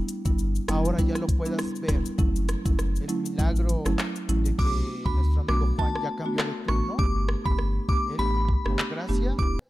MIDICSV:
0, 0, Header, 1, 5, 480
1, 0, Start_track
1, 0, Key_signature, 2, "minor"
1, 0, Tempo, 600000
1, 1750, Time_signature, 4, 2, 24, 8
1, 7675, End_track
2, 0, Start_track
2, 0, Title_t, "Synth bell"
2, 0, Program_c, 0, 98
2, 3671, Note_on_c, 0, 86, 104
2, 3754, Note_off_c, 0, 86, 0
2, 4045, Note_on_c, 0, 83, 71
2, 4110, Note_off_c, 0, 83, 0
2, 4391, Note_on_c, 0, 86, 78
2, 4474, Note_off_c, 0, 86, 0
2, 4631, Note_on_c, 0, 81, 102
2, 4982, Note_off_c, 0, 81, 0
2, 5351, Note_on_c, 0, 85, 78
2, 5434, Note_off_c, 0, 85, 0
2, 5590, Note_on_c, 0, 86, 100
2, 5673, Note_off_c, 0, 86, 0
2, 5964, Note_on_c, 0, 83, 83
2, 6030, Note_off_c, 0, 83, 0
2, 6311, Note_on_c, 0, 86, 91
2, 6394, Note_off_c, 0, 86, 0
2, 6551, Note_on_c, 0, 83, 106
2, 6902, Note_off_c, 0, 83, 0
2, 7510, Note_on_c, 0, 86, 112
2, 7593, Note_off_c, 0, 86, 0
2, 7675, End_track
3, 0, Start_track
3, 0, Title_t, "Marimba"
3, 0, Program_c, 1, 12
3, 0, Note_on_c, 1, 55, 89
3, 0, Note_on_c, 1, 59, 83
3, 0, Note_on_c, 1, 62, 84
3, 0, Note_on_c, 1, 64, 106
3, 171, Note_off_c, 1, 55, 0
3, 172, Note_off_c, 1, 59, 0
3, 173, Note_off_c, 1, 62, 0
3, 174, Note_off_c, 1, 64, 0
3, 202, Note_on_c, 1, 55, 77
3, 203, Note_on_c, 1, 59, 69
3, 205, Note_on_c, 1, 62, 69
3, 206, Note_on_c, 1, 64, 81
3, 523, Note_off_c, 1, 55, 0
3, 524, Note_off_c, 1, 59, 0
3, 525, Note_off_c, 1, 62, 0
3, 525, Note_off_c, 1, 64, 0
3, 548, Note_on_c, 1, 55, 77
3, 551, Note_on_c, 1, 59, 71
3, 552, Note_on_c, 1, 62, 68
3, 554, Note_on_c, 1, 64, 82
3, 772, Note_off_c, 1, 55, 0
3, 773, Note_off_c, 1, 59, 0
3, 774, Note_off_c, 1, 62, 0
3, 775, Note_off_c, 1, 64, 0
3, 788, Note_on_c, 1, 55, 89
3, 789, Note_on_c, 1, 59, 81
3, 791, Note_on_c, 1, 62, 76
3, 793, Note_on_c, 1, 64, 101
3, 1131, Note_off_c, 1, 55, 0
3, 1132, Note_off_c, 1, 59, 0
3, 1132, Note_off_c, 1, 62, 0
3, 1133, Note_off_c, 1, 64, 0
3, 1162, Note_on_c, 1, 55, 77
3, 1164, Note_on_c, 1, 59, 70
3, 1166, Note_on_c, 1, 62, 71
3, 1167, Note_on_c, 1, 64, 83
3, 1295, Note_off_c, 1, 55, 0
3, 1296, Note_off_c, 1, 59, 0
3, 1297, Note_off_c, 1, 62, 0
3, 1298, Note_off_c, 1, 64, 0
3, 1508, Note_on_c, 1, 55, 78
3, 1509, Note_on_c, 1, 59, 69
3, 1511, Note_on_c, 1, 62, 68
3, 1513, Note_on_c, 1, 64, 82
3, 1664, Note_off_c, 1, 55, 0
3, 1665, Note_off_c, 1, 59, 0
3, 1666, Note_off_c, 1, 62, 0
3, 1666, Note_off_c, 1, 64, 0
3, 1746, Note_on_c, 1, 54, 98
3, 1748, Note_on_c, 1, 57, 86
3, 1749, Note_on_c, 1, 61, 86
3, 1751, Note_on_c, 1, 64, 105
3, 2090, Note_off_c, 1, 54, 0
3, 2091, Note_off_c, 1, 57, 0
3, 2092, Note_off_c, 1, 61, 0
3, 2092, Note_off_c, 1, 64, 0
3, 2122, Note_on_c, 1, 54, 76
3, 2123, Note_on_c, 1, 57, 69
3, 2125, Note_on_c, 1, 61, 70
3, 2126, Note_on_c, 1, 64, 83
3, 2443, Note_off_c, 1, 54, 0
3, 2444, Note_off_c, 1, 57, 0
3, 2444, Note_off_c, 1, 61, 0
3, 2445, Note_off_c, 1, 64, 0
3, 2467, Note_on_c, 1, 54, 76
3, 2469, Note_on_c, 1, 57, 68
3, 2470, Note_on_c, 1, 61, 73
3, 2472, Note_on_c, 1, 64, 85
3, 2691, Note_off_c, 1, 54, 0
3, 2692, Note_off_c, 1, 57, 0
3, 2693, Note_off_c, 1, 61, 0
3, 2694, Note_off_c, 1, 64, 0
3, 2708, Note_on_c, 1, 54, 85
3, 2709, Note_on_c, 1, 57, 84
3, 2710, Note_on_c, 1, 61, 81
3, 2712, Note_on_c, 1, 64, 96
3, 3051, Note_off_c, 1, 54, 0
3, 3051, Note_off_c, 1, 57, 0
3, 3052, Note_off_c, 1, 61, 0
3, 3053, Note_off_c, 1, 64, 0
3, 3080, Note_on_c, 1, 54, 78
3, 3081, Note_on_c, 1, 57, 74
3, 3083, Note_on_c, 1, 61, 72
3, 3085, Note_on_c, 1, 64, 87
3, 3214, Note_off_c, 1, 54, 0
3, 3215, Note_off_c, 1, 57, 0
3, 3216, Note_off_c, 1, 61, 0
3, 3217, Note_off_c, 1, 64, 0
3, 3428, Note_on_c, 1, 54, 75
3, 3430, Note_on_c, 1, 57, 67
3, 3431, Note_on_c, 1, 61, 71
3, 3433, Note_on_c, 1, 64, 85
3, 3584, Note_off_c, 1, 54, 0
3, 3585, Note_off_c, 1, 57, 0
3, 3586, Note_off_c, 1, 61, 0
3, 3587, Note_off_c, 1, 64, 0
3, 3668, Note_on_c, 1, 57, 94
3, 3670, Note_on_c, 1, 59, 90
3, 3671, Note_on_c, 1, 62, 86
3, 3673, Note_on_c, 1, 66, 102
3, 4011, Note_off_c, 1, 57, 0
3, 4012, Note_off_c, 1, 59, 0
3, 4012, Note_off_c, 1, 62, 0
3, 4013, Note_off_c, 1, 66, 0
3, 4042, Note_on_c, 1, 57, 73
3, 4043, Note_on_c, 1, 59, 67
3, 4045, Note_on_c, 1, 62, 70
3, 4047, Note_on_c, 1, 66, 82
3, 4363, Note_off_c, 1, 57, 0
3, 4364, Note_off_c, 1, 59, 0
3, 4365, Note_off_c, 1, 62, 0
3, 4366, Note_off_c, 1, 66, 0
3, 4389, Note_on_c, 1, 57, 77
3, 4391, Note_on_c, 1, 59, 67
3, 4392, Note_on_c, 1, 62, 68
3, 4393, Note_on_c, 1, 66, 83
3, 4612, Note_off_c, 1, 57, 0
3, 4613, Note_off_c, 1, 59, 0
3, 4614, Note_off_c, 1, 62, 0
3, 4614, Note_off_c, 1, 66, 0
3, 4627, Note_on_c, 1, 57, 89
3, 4629, Note_on_c, 1, 59, 83
3, 4631, Note_on_c, 1, 62, 82
3, 4632, Note_on_c, 1, 66, 96
3, 4970, Note_off_c, 1, 57, 0
3, 4971, Note_off_c, 1, 59, 0
3, 4972, Note_off_c, 1, 62, 0
3, 4973, Note_off_c, 1, 66, 0
3, 5002, Note_on_c, 1, 57, 78
3, 5004, Note_on_c, 1, 59, 69
3, 5005, Note_on_c, 1, 62, 68
3, 5007, Note_on_c, 1, 66, 88
3, 5135, Note_off_c, 1, 57, 0
3, 5136, Note_off_c, 1, 59, 0
3, 5137, Note_off_c, 1, 62, 0
3, 5138, Note_off_c, 1, 66, 0
3, 5346, Note_on_c, 1, 57, 74
3, 5348, Note_on_c, 1, 59, 70
3, 5350, Note_on_c, 1, 62, 71
3, 5352, Note_on_c, 1, 66, 83
3, 5503, Note_off_c, 1, 57, 0
3, 5504, Note_off_c, 1, 59, 0
3, 5505, Note_off_c, 1, 62, 0
3, 5506, Note_off_c, 1, 66, 0
3, 5586, Note_on_c, 1, 57, 94
3, 5589, Note_on_c, 1, 59, 83
3, 5591, Note_on_c, 1, 62, 86
3, 5592, Note_on_c, 1, 67, 106
3, 5930, Note_off_c, 1, 57, 0
3, 5932, Note_off_c, 1, 59, 0
3, 5932, Note_off_c, 1, 62, 0
3, 5933, Note_off_c, 1, 67, 0
3, 5962, Note_on_c, 1, 57, 77
3, 5964, Note_on_c, 1, 59, 66
3, 5965, Note_on_c, 1, 62, 72
3, 5967, Note_on_c, 1, 67, 83
3, 6283, Note_off_c, 1, 57, 0
3, 6284, Note_off_c, 1, 59, 0
3, 6285, Note_off_c, 1, 62, 0
3, 6286, Note_off_c, 1, 67, 0
3, 6308, Note_on_c, 1, 57, 75
3, 6310, Note_on_c, 1, 59, 70
3, 6311, Note_on_c, 1, 62, 71
3, 6313, Note_on_c, 1, 67, 81
3, 6532, Note_off_c, 1, 57, 0
3, 6533, Note_off_c, 1, 59, 0
3, 6534, Note_off_c, 1, 62, 0
3, 6534, Note_off_c, 1, 67, 0
3, 6548, Note_on_c, 1, 57, 84
3, 6550, Note_on_c, 1, 59, 80
3, 6551, Note_on_c, 1, 62, 84
3, 6553, Note_on_c, 1, 67, 99
3, 6891, Note_off_c, 1, 57, 0
3, 6892, Note_off_c, 1, 59, 0
3, 6892, Note_off_c, 1, 62, 0
3, 6893, Note_off_c, 1, 67, 0
3, 6922, Note_on_c, 1, 57, 76
3, 6924, Note_on_c, 1, 59, 71
3, 6926, Note_on_c, 1, 62, 73
3, 6927, Note_on_c, 1, 67, 87
3, 7055, Note_off_c, 1, 57, 0
3, 7056, Note_off_c, 1, 59, 0
3, 7057, Note_off_c, 1, 62, 0
3, 7058, Note_off_c, 1, 67, 0
3, 7269, Note_on_c, 1, 57, 77
3, 7270, Note_on_c, 1, 59, 68
3, 7272, Note_on_c, 1, 62, 72
3, 7274, Note_on_c, 1, 67, 81
3, 7425, Note_off_c, 1, 57, 0
3, 7425, Note_off_c, 1, 59, 0
3, 7426, Note_off_c, 1, 62, 0
3, 7427, Note_off_c, 1, 67, 0
3, 7508, Note_on_c, 1, 59, 94
3, 7510, Note_on_c, 1, 62, 84
3, 7511, Note_on_c, 1, 64, 84
3, 7513, Note_on_c, 1, 67, 101
3, 7675, Note_off_c, 1, 59, 0
3, 7675, Note_off_c, 1, 62, 0
3, 7675, Note_off_c, 1, 64, 0
3, 7675, Note_off_c, 1, 67, 0
3, 7675, End_track
4, 0, Start_track
4, 0, Title_t, "Sub bass"
4, 0, Program_c, 2, 38
4, 204, Note_on_c, 2, 31, 89
4, 473, Note_off_c, 2, 31, 0
4, 547, Note_on_c, 2, 30, 95
4, 735, Note_off_c, 2, 30, 0
4, 1509, Note_on_c, 2, 28, 95
4, 1614, Note_off_c, 2, 28, 0
4, 1749, Note_on_c, 2, 30, 109
4, 2040, Note_off_c, 2, 30, 0
4, 2125, Note_on_c, 2, 30, 100
4, 2393, Note_off_c, 2, 30, 0
4, 2711, Note_on_c, 2, 33, 103
4, 3002, Note_off_c, 2, 33, 0
4, 3082, Note_on_c, 2, 31, 90
4, 3165, Note_off_c, 2, 31, 0
4, 3428, Note_on_c, 2, 33, 92
4, 3616, Note_off_c, 2, 33, 0
4, 3670, Note_on_c, 2, 35, 101
4, 3857, Note_off_c, 2, 35, 0
4, 4045, Note_on_c, 2, 38, 90
4, 4314, Note_off_c, 2, 38, 0
4, 4389, Note_on_c, 2, 35, 96
4, 4576, Note_off_c, 2, 35, 0
4, 5348, Note_on_c, 2, 33, 98
4, 5453, Note_off_c, 2, 33, 0
4, 5589, Note_on_c, 2, 31, 109
4, 5881, Note_off_c, 2, 31, 0
4, 5966, Note_on_c, 2, 31, 83
4, 6234, Note_off_c, 2, 31, 0
4, 6549, Note_on_c, 2, 33, 96
4, 6840, Note_off_c, 2, 33, 0
4, 6924, Note_on_c, 2, 31, 83
4, 7006, Note_off_c, 2, 31, 0
4, 7270, Note_on_c, 2, 30, 99
4, 7457, Note_off_c, 2, 30, 0
4, 7509, Note_on_c, 2, 28, 107
4, 7675, Note_off_c, 2, 28, 0
4, 7675, End_track
5, 0, Start_track
5, 0, Title_t, "Drums"
5, 68, Note_on_c, 9, 42, 73
5, 68, Note_on_c, 9, 82, 54
5, 148, Note_off_c, 9, 42, 0
5, 148, Note_off_c, 9, 82, 0
5, 202, Note_on_c, 9, 82, 69
5, 205, Note_on_c, 9, 36, 88
5, 282, Note_off_c, 9, 82, 0
5, 285, Note_off_c, 9, 36, 0
5, 309, Note_on_c, 9, 82, 68
5, 389, Note_off_c, 9, 82, 0
5, 443, Note_on_c, 9, 82, 60
5, 523, Note_off_c, 9, 82, 0
5, 547, Note_on_c, 9, 37, 105
5, 548, Note_on_c, 9, 42, 74
5, 548, Note_on_c, 9, 82, 53
5, 627, Note_off_c, 9, 37, 0
5, 628, Note_off_c, 9, 42, 0
5, 628, Note_off_c, 9, 82, 0
5, 680, Note_on_c, 9, 82, 84
5, 760, Note_off_c, 9, 82, 0
5, 788, Note_on_c, 9, 82, 70
5, 789, Note_on_c, 9, 36, 92
5, 868, Note_off_c, 9, 82, 0
5, 869, Note_off_c, 9, 36, 0
5, 922, Note_on_c, 9, 37, 85
5, 924, Note_on_c, 9, 82, 54
5, 1002, Note_off_c, 9, 37, 0
5, 1004, Note_off_c, 9, 82, 0
5, 1028, Note_on_c, 9, 36, 87
5, 1030, Note_on_c, 9, 42, 69
5, 1030, Note_on_c, 9, 82, 49
5, 1108, Note_off_c, 9, 36, 0
5, 1110, Note_off_c, 9, 42, 0
5, 1110, Note_off_c, 9, 82, 0
5, 1164, Note_on_c, 9, 82, 68
5, 1244, Note_off_c, 9, 82, 0
5, 1269, Note_on_c, 9, 37, 99
5, 1269, Note_on_c, 9, 82, 72
5, 1349, Note_off_c, 9, 37, 0
5, 1349, Note_off_c, 9, 82, 0
5, 1404, Note_on_c, 9, 82, 50
5, 1484, Note_off_c, 9, 82, 0
5, 1507, Note_on_c, 9, 37, 96
5, 1509, Note_on_c, 9, 36, 90
5, 1511, Note_on_c, 9, 42, 81
5, 1511, Note_on_c, 9, 82, 55
5, 1587, Note_off_c, 9, 37, 0
5, 1589, Note_off_c, 9, 36, 0
5, 1591, Note_off_c, 9, 42, 0
5, 1591, Note_off_c, 9, 82, 0
5, 1644, Note_on_c, 9, 82, 72
5, 1724, Note_off_c, 9, 82, 0
5, 1749, Note_on_c, 9, 36, 120
5, 1749, Note_on_c, 9, 82, 71
5, 1829, Note_off_c, 9, 36, 0
5, 1829, Note_off_c, 9, 82, 0
5, 1886, Note_on_c, 9, 82, 62
5, 1966, Note_off_c, 9, 82, 0
5, 1989, Note_on_c, 9, 42, 74
5, 1989, Note_on_c, 9, 82, 53
5, 1990, Note_on_c, 9, 37, 96
5, 2069, Note_off_c, 9, 42, 0
5, 2069, Note_off_c, 9, 82, 0
5, 2070, Note_off_c, 9, 37, 0
5, 2124, Note_on_c, 9, 82, 70
5, 2125, Note_on_c, 9, 36, 95
5, 2204, Note_off_c, 9, 82, 0
5, 2205, Note_off_c, 9, 36, 0
5, 2230, Note_on_c, 9, 37, 88
5, 2231, Note_on_c, 9, 82, 70
5, 2310, Note_off_c, 9, 37, 0
5, 2311, Note_off_c, 9, 82, 0
5, 2366, Note_on_c, 9, 82, 59
5, 2446, Note_off_c, 9, 82, 0
5, 2472, Note_on_c, 9, 42, 72
5, 2472, Note_on_c, 9, 82, 55
5, 2552, Note_off_c, 9, 42, 0
5, 2552, Note_off_c, 9, 82, 0
5, 2605, Note_on_c, 9, 82, 85
5, 2685, Note_off_c, 9, 82, 0
5, 2710, Note_on_c, 9, 36, 89
5, 2711, Note_on_c, 9, 82, 69
5, 2790, Note_off_c, 9, 36, 0
5, 2791, Note_off_c, 9, 82, 0
5, 2846, Note_on_c, 9, 82, 56
5, 2926, Note_off_c, 9, 82, 0
5, 2953, Note_on_c, 9, 42, 69
5, 2953, Note_on_c, 9, 82, 50
5, 3033, Note_off_c, 9, 42, 0
5, 3033, Note_off_c, 9, 82, 0
5, 3086, Note_on_c, 9, 82, 71
5, 3088, Note_on_c, 9, 37, 87
5, 3166, Note_off_c, 9, 82, 0
5, 3168, Note_off_c, 9, 37, 0
5, 3191, Note_on_c, 9, 39, 95
5, 3191, Note_on_c, 9, 82, 73
5, 3271, Note_off_c, 9, 39, 0
5, 3271, Note_off_c, 9, 82, 0
5, 3326, Note_on_c, 9, 82, 51
5, 3406, Note_off_c, 9, 82, 0
5, 3432, Note_on_c, 9, 42, 80
5, 3432, Note_on_c, 9, 82, 56
5, 3512, Note_off_c, 9, 42, 0
5, 3512, Note_off_c, 9, 82, 0
5, 3565, Note_on_c, 9, 82, 72
5, 3645, Note_off_c, 9, 82, 0
5, 3670, Note_on_c, 9, 36, 115
5, 3671, Note_on_c, 9, 49, 99
5, 3750, Note_off_c, 9, 36, 0
5, 3751, Note_off_c, 9, 49, 0
5, 4045, Note_on_c, 9, 36, 90
5, 4125, Note_off_c, 9, 36, 0
5, 4388, Note_on_c, 9, 37, 105
5, 4468, Note_off_c, 9, 37, 0
5, 4630, Note_on_c, 9, 36, 93
5, 4710, Note_off_c, 9, 36, 0
5, 4764, Note_on_c, 9, 37, 87
5, 4844, Note_off_c, 9, 37, 0
5, 5111, Note_on_c, 9, 37, 98
5, 5111, Note_on_c, 9, 39, 104
5, 5191, Note_off_c, 9, 37, 0
5, 5191, Note_off_c, 9, 39, 0
5, 5347, Note_on_c, 9, 37, 98
5, 5427, Note_off_c, 9, 37, 0
5, 5590, Note_on_c, 9, 36, 112
5, 5670, Note_off_c, 9, 36, 0
5, 5828, Note_on_c, 9, 37, 101
5, 5908, Note_off_c, 9, 37, 0
5, 5965, Note_on_c, 9, 36, 92
5, 6045, Note_off_c, 9, 36, 0
5, 6069, Note_on_c, 9, 37, 84
5, 6149, Note_off_c, 9, 37, 0
5, 6309, Note_on_c, 9, 36, 102
5, 6389, Note_off_c, 9, 36, 0
5, 6788, Note_on_c, 9, 36, 88
5, 6868, Note_off_c, 9, 36, 0
5, 6926, Note_on_c, 9, 37, 86
5, 7006, Note_off_c, 9, 37, 0
5, 7029, Note_on_c, 9, 39, 98
5, 7109, Note_off_c, 9, 39, 0
5, 7509, Note_on_c, 9, 36, 115
5, 7589, Note_off_c, 9, 36, 0
5, 7675, End_track
0, 0, End_of_file